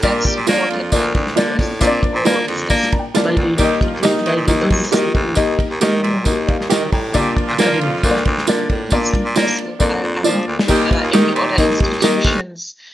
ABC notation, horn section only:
X:1
M:4/4
L:1/8
Q:1/4=135
K:Eb
V:1 name="Horn section"
[B,B] [G,G] [F,F]3 z3 | z8 | [G,G] [F,F] [E,E]3 z3 | z8 |
[G,G] [F,F] [F,F]3 z3 | z8 | [G,G] [F,F] [E,E]3 z3 |]